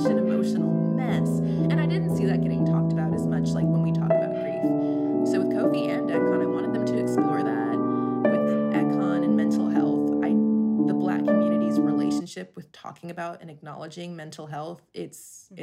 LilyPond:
<<
  \new Staff \with { instrumentName = "Grand piano" } { \time 4/4 \key g \mixolydian \tempo 4 = 59 c''2.~ c''8 r8 | e''4. d''8 b'4 g'4 | d''2. d''4 | }
  \new Staff \with { instrumentName = "Grand piano" } { \clef bass \time 4/4 \key g \mixolydian a,,8 e8 e,8 e8 e,8 e8 e,8 e8 | b,,8 d8 b,8 d8 b,,8 b,8 d8 b,8 | d,8 d8 a,8 d8 a,8 d8 a,8 d8 | }
>>